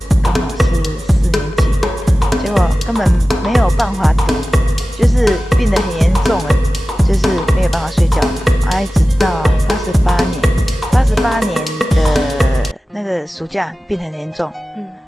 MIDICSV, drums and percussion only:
0, 0, Header, 1, 3, 480
1, 0, Start_track
1, 0, Tempo, 491803
1, 106, Time_signature, 4, 2, 24, 8
1, 12408, End_track
2, 0, Start_track
2, 0, Title_t, "Percussion blips"
2, 242, Note_on_c, 9, 77, 84
2, 340, Note_off_c, 9, 77, 0
2, 345, Note_on_c, 9, 64, 97
2, 442, Note_off_c, 9, 64, 0
2, 1785, Note_on_c, 9, 77, 76
2, 1883, Note_off_c, 9, 77, 0
2, 2164, Note_on_c, 9, 77, 78
2, 2261, Note_off_c, 9, 77, 0
2, 2265, Note_on_c, 9, 64, 89
2, 2363, Note_off_c, 9, 64, 0
2, 2885, Note_on_c, 9, 77, 53
2, 2982, Note_off_c, 9, 77, 0
2, 3225, Note_on_c, 9, 64, 85
2, 3225, Note_on_c, 9, 77, 61
2, 3323, Note_off_c, 9, 64, 0
2, 3323, Note_off_c, 9, 77, 0
2, 3364, Note_on_c, 9, 77, 56
2, 3462, Note_off_c, 9, 77, 0
2, 4085, Note_on_c, 9, 77, 76
2, 4182, Note_off_c, 9, 77, 0
2, 4185, Note_on_c, 9, 64, 89
2, 4283, Note_off_c, 9, 64, 0
2, 5626, Note_on_c, 9, 77, 71
2, 5724, Note_off_c, 9, 77, 0
2, 6004, Note_on_c, 9, 77, 74
2, 6102, Note_off_c, 9, 77, 0
2, 6105, Note_on_c, 9, 64, 92
2, 6203, Note_off_c, 9, 64, 0
2, 6723, Note_on_c, 9, 77, 50
2, 6821, Note_off_c, 9, 77, 0
2, 7066, Note_on_c, 9, 64, 88
2, 7066, Note_on_c, 9, 77, 59
2, 7164, Note_off_c, 9, 64, 0
2, 7164, Note_off_c, 9, 77, 0
2, 7205, Note_on_c, 9, 77, 52
2, 7302, Note_off_c, 9, 77, 0
2, 7923, Note_on_c, 9, 77, 74
2, 8021, Note_off_c, 9, 77, 0
2, 8025, Note_on_c, 9, 64, 94
2, 8123, Note_off_c, 9, 64, 0
2, 9466, Note_on_c, 9, 77, 70
2, 9563, Note_off_c, 9, 77, 0
2, 9845, Note_on_c, 9, 77, 76
2, 9942, Note_off_c, 9, 77, 0
2, 9946, Note_on_c, 9, 64, 98
2, 10043, Note_off_c, 9, 64, 0
2, 10565, Note_on_c, 9, 77, 53
2, 10662, Note_off_c, 9, 77, 0
2, 10906, Note_on_c, 9, 64, 90
2, 10906, Note_on_c, 9, 77, 58
2, 11003, Note_off_c, 9, 64, 0
2, 11003, Note_off_c, 9, 77, 0
2, 11044, Note_on_c, 9, 77, 52
2, 11142, Note_off_c, 9, 77, 0
2, 11764, Note_on_c, 9, 77, 74
2, 11861, Note_off_c, 9, 77, 0
2, 11865, Note_on_c, 9, 64, 101
2, 11963, Note_off_c, 9, 64, 0
2, 12408, End_track
3, 0, Start_track
3, 0, Title_t, "Drums"
3, 3, Note_on_c, 9, 69, 29
3, 101, Note_off_c, 9, 69, 0
3, 105, Note_on_c, 9, 36, 123
3, 105, Note_on_c, 9, 69, 63
3, 202, Note_off_c, 9, 69, 0
3, 203, Note_off_c, 9, 36, 0
3, 243, Note_on_c, 9, 69, 43
3, 341, Note_off_c, 9, 69, 0
3, 344, Note_on_c, 9, 42, 103
3, 345, Note_on_c, 9, 37, 67
3, 442, Note_off_c, 9, 37, 0
3, 442, Note_off_c, 9, 42, 0
3, 484, Note_on_c, 9, 42, 39
3, 484, Note_on_c, 9, 69, 29
3, 581, Note_off_c, 9, 42, 0
3, 581, Note_off_c, 9, 69, 0
3, 585, Note_on_c, 9, 36, 127
3, 585, Note_on_c, 9, 37, 97
3, 585, Note_on_c, 9, 69, 61
3, 683, Note_off_c, 9, 36, 0
3, 683, Note_off_c, 9, 37, 0
3, 683, Note_off_c, 9, 69, 0
3, 723, Note_on_c, 9, 69, 42
3, 821, Note_off_c, 9, 69, 0
3, 825, Note_on_c, 9, 42, 99
3, 923, Note_off_c, 9, 42, 0
3, 964, Note_on_c, 9, 69, 28
3, 1062, Note_off_c, 9, 69, 0
3, 1065, Note_on_c, 9, 36, 127
3, 1065, Note_on_c, 9, 69, 62
3, 1163, Note_off_c, 9, 36, 0
3, 1163, Note_off_c, 9, 69, 0
3, 1204, Note_on_c, 9, 69, 41
3, 1301, Note_off_c, 9, 69, 0
3, 1305, Note_on_c, 9, 37, 69
3, 1305, Note_on_c, 9, 42, 100
3, 1403, Note_off_c, 9, 37, 0
3, 1403, Note_off_c, 9, 42, 0
3, 1545, Note_on_c, 9, 37, 94
3, 1545, Note_on_c, 9, 69, 59
3, 1546, Note_on_c, 9, 36, 127
3, 1643, Note_off_c, 9, 36, 0
3, 1643, Note_off_c, 9, 37, 0
3, 1643, Note_off_c, 9, 69, 0
3, 1684, Note_on_c, 9, 69, 43
3, 1781, Note_off_c, 9, 69, 0
3, 1785, Note_on_c, 9, 37, 67
3, 1785, Note_on_c, 9, 42, 100
3, 1883, Note_off_c, 9, 37, 0
3, 1883, Note_off_c, 9, 42, 0
3, 1924, Note_on_c, 9, 69, 29
3, 2022, Note_off_c, 9, 69, 0
3, 2025, Note_on_c, 9, 69, 62
3, 2026, Note_on_c, 9, 36, 123
3, 2123, Note_off_c, 9, 36, 0
3, 2123, Note_off_c, 9, 69, 0
3, 2163, Note_on_c, 9, 69, 40
3, 2261, Note_off_c, 9, 69, 0
3, 2265, Note_on_c, 9, 37, 65
3, 2265, Note_on_c, 9, 42, 100
3, 2363, Note_off_c, 9, 37, 0
3, 2363, Note_off_c, 9, 42, 0
3, 2403, Note_on_c, 9, 42, 39
3, 2403, Note_on_c, 9, 69, 30
3, 2501, Note_off_c, 9, 42, 0
3, 2501, Note_off_c, 9, 69, 0
3, 2505, Note_on_c, 9, 37, 94
3, 2505, Note_on_c, 9, 69, 64
3, 2506, Note_on_c, 9, 36, 127
3, 2602, Note_off_c, 9, 37, 0
3, 2602, Note_off_c, 9, 69, 0
3, 2604, Note_off_c, 9, 36, 0
3, 2644, Note_on_c, 9, 69, 39
3, 2741, Note_off_c, 9, 69, 0
3, 2745, Note_on_c, 9, 42, 101
3, 2843, Note_off_c, 9, 42, 0
3, 2884, Note_on_c, 9, 69, 28
3, 2982, Note_off_c, 9, 69, 0
3, 2986, Note_on_c, 9, 36, 127
3, 2986, Note_on_c, 9, 69, 60
3, 3083, Note_off_c, 9, 69, 0
3, 3084, Note_off_c, 9, 36, 0
3, 3125, Note_on_c, 9, 69, 40
3, 3222, Note_off_c, 9, 69, 0
3, 3225, Note_on_c, 9, 37, 67
3, 3226, Note_on_c, 9, 42, 100
3, 3323, Note_off_c, 9, 37, 0
3, 3324, Note_off_c, 9, 42, 0
3, 3466, Note_on_c, 9, 36, 127
3, 3466, Note_on_c, 9, 37, 89
3, 3466, Note_on_c, 9, 69, 58
3, 3563, Note_off_c, 9, 37, 0
3, 3563, Note_off_c, 9, 69, 0
3, 3564, Note_off_c, 9, 36, 0
3, 3604, Note_on_c, 9, 69, 42
3, 3702, Note_off_c, 9, 69, 0
3, 3705, Note_on_c, 9, 42, 95
3, 3803, Note_off_c, 9, 42, 0
3, 3844, Note_on_c, 9, 69, 27
3, 3941, Note_off_c, 9, 69, 0
3, 3945, Note_on_c, 9, 69, 61
3, 3946, Note_on_c, 9, 36, 118
3, 4043, Note_off_c, 9, 69, 0
3, 4044, Note_off_c, 9, 36, 0
3, 4084, Note_on_c, 9, 69, 41
3, 4181, Note_off_c, 9, 69, 0
3, 4185, Note_on_c, 9, 37, 62
3, 4185, Note_on_c, 9, 42, 93
3, 4185, Note_on_c, 9, 51, 87
3, 4283, Note_off_c, 9, 37, 0
3, 4283, Note_off_c, 9, 42, 0
3, 4283, Note_off_c, 9, 51, 0
3, 4324, Note_on_c, 9, 42, 37
3, 4324, Note_on_c, 9, 69, 29
3, 4422, Note_off_c, 9, 42, 0
3, 4422, Note_off_c, 9, 69, 0
3, 4426, Note_on_c, 9, 36, 118
3, 4426, Note_on_c, 9, 37, 92
3, 4426, Note_on_c, 9, 69, 64
3, 4523, Note_off_c, 9, 37, 0
3, 4523, Note_off_c, 9, 69, 0
3, 4524, Note_off_c, 9, 36, 0
3, 4564, Note_on_c, 9, 69, 40
3, 4662, Note_off_c, 9, 69, 0
3, 4665, Note_on_c, 9, 42, 98
3, 4665, Note_on_c, 9, 51, 90
3, 4763, Note_off_c, 9, 42, 0
3, 4763, Note_off_c, 9, 51, 0
3, 4805, Note_on_c, 9, 69, 27
3, 4902, Note_off_c, 9, 69, 0
3, 4905, Note_on_c, 9, 69, 58
3, 4906, Note_on_c, 9, 36, 127
3, 5003, Note_off_c, 9, 36, 0
3, 5003, Note_off_c, 9, 69, 0
3, 5044, Note_on_c, 9, 69, 41
3, 5142, Note_off_c, 9, 69, 0
3, 5145, Note_on_c, 9, 37, 69
3, 5146, Note_on_c, 9, 42, 92
3, 5146, Note_on_c, 9, 51, 89
3, 5243, Note_off_c, 9, 37, 0
3, 5243, Note_off_c, 9, 42, 0
3, 5243, Note_off_c, 9, 51, 0
3, 5386, Note_on_c, 9, 36, 118
3, 5386, Note_on_c, 9, 37, 83
3, 5386, Note_on_c, 9, 69, 59
3, 5483, Note_off_c, 9, 36, 0
3, 5483, Note_off_c, 9, 37, 0
3, 5483, Note_off_c, 9, 69, 0
3, 5524, Note_on_c, 9, 69, 41
3, 5622, Note_off_c, 9, 69, 0
3, 5625, Note_on_c, 9, 42, 96
3, 5625, Note_on_c, 9, 51, 82
3, 5626, Note_on_c, 9, 37, 64
3, 5723, Note_off_c, 9, 42, 0
3, 5723, Note_off_c, 9, 51, 0
3, 5724, Note_off_c, 9, 37, 0
3, 5764, Note_on_c, 9, 69, 28
3, 5861, Note_off_c, 9, 69, 0
3, 5865, Note_on_c, 9, 69, 61
3, 5866, Note_on_c, 9, 36, 115
3, 5962, Note_off_c, 9, 69, 0
3, 5963, Note_off_c, 9, 36, 0
3, 6004, Note_on_c, 9, 51, 50
3, 6004, Note_on_c, 9, 69, 44
3, 6101, Note_off_c, 9, 51, 0
3, 6101, Note_off_c, 9, 69, 0
3, 6105, Note_on_c, 9, 37, 69
3, 6105, Note_on_c, 9, 42, 96
3, 6105, Note_on_c, 9, 51, 90
3, 6203, Note_off_c, 9, 37, 0
3, 6203, Note_off_c, 9, 42, 0
3, 6203, Note_off_c, 9, 51, 0
3, 6244, Note_on_c, 9, 42, 36
3, 6244, Note_on_c, 9, 69, 31
3, 6342, Note_off_c, 9, 42, 0
3, 6342, Note_off_c, 9, 69, 0
3, 6345, Note_on_c, 9, 36, 117
3, 6345, Note_on_c, 9, 37, 90
3, 6345, Note_on_c, 9, 69, 65
3, 6443, Note_off_c, 9, 36, 0
3, 6443, Note_off_c, 9, 37, 0
3, 6443, Note_off_c, 9, 69, 0
3, 6484, Note_on_c, 9, 69, 42
3, 6582, Note_off_c, 9, 69, 0
3, 6585, Note_on_c, 9, 42, 92
3, 6585, Note_on_c, 9, 51, 92
3, 6683, Note_off_c, 9, 42, 0
3, 6683, Note_off_c, 9, 51, 0
3, 6724, Note_on_c, 9, 69, 29
3, 6822, Note_off_c, 9, 69, 0
3, 6825, Note_on_c, 9, 36, 117
3, 6825, Note_on_c, 9, 69, 61
3, 6922, Note_off_c, 9, 69, 0
3, 6923, Note_off_c, 9, 36, 0
3, 6963, Note_on_c, 9, 51, 54
3, 6963, Note_on_c, 9, 69, 43
3, 7061, Note_off_c, 9, 51, 0
3, 7061, Note_off_c, 9, 69, 0
3, 7065, Note_on_c, 9, 42, 92
3, 7065, Note_on_c, 9, 51, 88
3, 7066, Note_on_c, 9, 37, 69
3, 7162, Note_off_c, 9, 42, 0
3, 7162, Note_off_c, 9, 51, 0
3, 7164, Note_off_c, 9, 37, 0
3, 7305, Note_on_c, 9, 36, 115
3, 7305, Note_on_c, 9, 37, 86
3, 7305, Note_on_c, 9, 69, 59
3, 7402, Note_off_c, 9, 37, 0
3, 7402, Note_off_c, 9, 69, 0
3, 7403, Note_off_c, 9, 36, 0
3, 7444, Note_on_c, 9, 69, 44
3, 7541, Note_off_c, 9, 69, 0
3, 7545, Note_on_c, 9, 42, 92
3, 7545, Note_on_c, 9, 51, 91
3, 7643, Note_off_c, 9, 42, 0
3, 7643, Note_off_c, 9, 51, 0
3, 7684, Note_on_c, 9, 69, 29
3, 7781, Note_off_c, 9, 69, 0
3, 7785, Note_on_c, 9, 36, 110
3, 7785, Note_on_c, 9, 69, 67
3, 7883, Note_off_c, 9, 36, 0
3, 7883, Note_off_c, 9, 69, 0
3, 7923, Note_on_c, 9, 69, 45
3, 8021, Note_off_c, 9, 69, 0
3, 8025, Note_on_c, 9, 37, 72
3, 8025, Note_on_c, 9, 42, 88
3, 8025, Note_on_c, 9, 51, 96
3, 8122, Note_off_c, 9, 42, 0
3, 8122, Note_off_c, 9, 51, 0
3, 8123, Note_off_c, 9, 37, 0
3, 8164, Note_on_c, 9, 42, 37
3, 8164, Note_on_c, 9, 69, 31
3, 8262, Note_off_c, 9, 42, 0
3, 8262, Note_off_c, 9, 69, 0
3, 8265, Note_on_c, 9, 36, 116
3, 8265, Note_on_c, 9, 37, 96
3, 8265, Note_on_c, 9, 69, 65
3, 8363, Note_off_c, 9, 36, 0
3, 8363, Note_off_c, 9, 37, 0
3, 8363, Note_off_c, 9, 69, 0
3, 8404, Note_on_c, 9, 69, 44
3, 8502, Note_off_c, 9, 69, 0
3, 8505, Note_on_c, 9, 42, 96
3, 8505, Note_on_c, 9, 51, 94
3, 8603, Note_off_c, 9, 42, 0
3, 8603, Note_off_c, 9, 51, 0
3, 8644, Note_on_c, 9, 69, 30
3, 8742, Note_off_c, 9, 69, 0
3, 8746, Note_on_c, 9, 36, 119
3, 8746, Note_on_c, 9, 69, 67
3, 8843, Note_off_c, 9, 36, 0
3, 8843, Note_off_c, 9, 69, 0
3, 8884, Note_on_c, 9, 69, 44
3, 8982, Note_off_c, 9, 69, 0
3, 8985, Note_on_c, 9, 42, 85
3, 8985, Note_on_c, 9, 51, 86
3, 8986, Note_on_c, 9, 37, 74
3, 9082, Note_off_c, 9, 42, 0
3, 9082, Note_off_c, 9, 51, 0
3, 9083, Note_off_c, 9, 37, 0
3, 9225, Note_on_c, 9, 37, 84
3, 9225, Note_on_c, 9, 69, 60
3, 9226, Note_on_c, 9, 36, 118
3, 9323, Note_off_c, 9, 36, 0
3, 9323, Note_off_c, 9, 37, 0
3, 9323, Note_off_c, 9, 69, 0
3, 9364, Note_on_c, 9, 69, 45
3, 9461, Note_off_c, 9, 69, 0
3, 9465, Note_on_c, 9, 42, 88
3, 9465, Note_on_c, 9, 51, 91
3, 9466, Note_on_c, 9, 37, 72
3, 9563, Note_off_c, 9, 37, 0
3, 9563, Note_off_c, 9, 42, 0
3, 9563, Note_off_c, 9, 51, 0
3, 9604, Note_on_c, 9, 69, 30
3, 9702, Note_off_c, 9, 69, 0
3, 9705, Note_on_c, 9, 69, 64
3, 9706, Note_on_c, 9, 36, 114
3, 9802, Note_off_c, 9, 69, 0
3, 9803, Note_off_c, 9, 36, 0
3, 9844, Note_on_c, 9, 51, 53
3, 9844, Note_on_c, 9, 69, 44
3, 9942, Note_off_c, 9, 51, 0
3, 9942, Note_off_c, 9, 69, 0
3, 9945, Note_on_c, 9, 42, 93
3, 9945, Note_on_c, 9, 51, 90
3, 9946, Note_on_c, 9, 37, 72
3, 10043, Note_off_c, 9, 37, 0
3, 10043, Note_off_c, 9, 42, 0
3, 10043, Note_off_c, 9, 51, 0
3, 10084, Note_on_c, 9, 42, 36
3, 10084, Note_on_c, 9, 69, 30
3, 10181, Note_off_c, 9, 42, 0
3, 10181, Note_off_c, 9, 69, 0
3, 10185, Note_on_c, 9, 37, 96
3, 10185, Note_on_c, 9, 69, 71
3, 10186, Note_on_c, 9, 36, 117
3, 10283, Note_off_c, 9, 36, 0
3, 10283, Note_off_c, 9, 37, 0
3, 10283, Note_off_c, 9, 69, 0
3, 10324, Note_on_c, 9, 36, 60
3, 10324, Note_on_c, 9, 69, 44
3, 10421, Note_off_c, 9, 69, 0
3, 10422, Note_off_c, 9, 36, 0
3, 10425, Note_on_c, 9, 42, 93
3, 10425, Note_on_c, 9, 51, 89
3, 10523, Note_off_c, 9, 42, 0
3, 10523, Note_off_c, 9, 51, 0
3, 10563, Note_on_c, 9, 69, 31
3, 10661, Note_off_c, 9, 69, 0
3, 10665, Note_on_c, 9, 69, 67
3, 10666, Note_on_c, 9, 36, 120
3, 10762, Note_off_c, 9, 69, 0
3, 10763, Note_off_c, 9, 36, 0
3, 10804, Note_on_c, 9, 51, 50
3, 10804, Note_on_c, 9, 69, 44
3, 10901, Note_off_c, 9, 51, 0
3, 10901, Note_off_c, 9, 69, 0
3, 10905, Note_on_c, 9, 42, 90
3, 10905, Note_on_c, 9, 51, 93
3, 10906, Note_on_c, 9, 37, 77
3, 11003, Note_off_c, 9, 37, 0
3, 11003, Note_off_c, 9, 42, 0
3, 11003, Note_off_c, 9, 51, 0
3, 11044, Note_on_c, 9, 69, 32
3, 11142, Note_off_c, 9, 69, 0
3, 11146, Note_on_c, 9, 37, 61
3, 11146, Note_on_c, 9, 42, 34
3, 11146, Note_on_c, 9, 69, 66
3, 11244, Note_off_c, 9, 37, 0
3, 11244, Note_off_c, 9, 42, 0
3, 11244, Note_off_c, 9, 69, 0
3, 11285, Note_on_c, 9, 37, 65
3, 11285, Note_on_c, 9, 69, 47
3, 11382, Note_off_c, 9, 37, 0
3, 11382, Note_off_c, 9, 69, 0
3, 11386, Note_on_c, 9, 42, 93
3, 11386, Note_on_c, 9, 51, 88
3, 11483, Note_off_c, 9, 42, 0
3, 11483, Note_off_c, 9, 51, 0
3, 11525, Note_on_c, 9, 37, 85
3, 11525, Note_on_c, 9, 69, 30
3, 11622, Note_off_c, 9, 37, 0
3, 11622, Note_off_c, 9, 69, 0
3, 11626, Note_on_c, 9, 36, 116
3, 11626, Note_on_c, 9, 49, 76
3, 11626, Note_on_c, 9, 69, 64
3, 11723, Note_off_c, 9, 36, 0
3, 11724, Note_off_c, 9, 49, 0
3, 11724, Note_off_c, 9, 69, 0
3, 11765, Note_on_c, 9, 69, 45
3, 11862, Note_off_c, 9, 69, 0
3, 11865, Note_on_c, 9, 37, 71
3, 11866, Note_on_c, 9, 42, 99
3, 11866, Note_on_c, 9, 51, 89
3, 11963, Note_off_c, 9, 37, 0
3, 11964, Note_off_c, 9, 42, 0
3, 11964, Note_off_c, 9, 51, 0
3, 12005, Note_on_c, 9, 42, 38
3, 12005, Note_on_c, 9, 69, 31
3, 12102, Note_off_c, 9, 42, 0
3, 12102, Note_off_c, 9, 69, 0
3, 12105, Note_on_c, 9, 37, 97
3, 12105, Note_on_c, 9, 69, 65
3, 12106, Note_on_c, 9, 36, 121
3, 12203, Note_off_c, 9, 36, 0
3, 12203, Note_off_c, 9, 37, 0
3, 12203, Note_off_c, 9, 69, 0
3, 12244, Note_on_c, 9, 69, 43
3, 12342, Note_off_c, 9, 69, 0
3, 12345, Note_on_c, 9, 42, 96
3, 12345, Note_on_c, 9, 51, 88
3, 12408, Note_off_c, 9, 42, 0
3, 12408, Note_off_c, 9, 51, 0
3, 12408, End_track
0, 0, End_of_file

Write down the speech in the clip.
刚好是四年级，结果根本没有办法读，就是病得很严重了，就是没有办法睡觉嘛。啊，一直到八十八年，八十八年的那个暑假病很严重，嗯，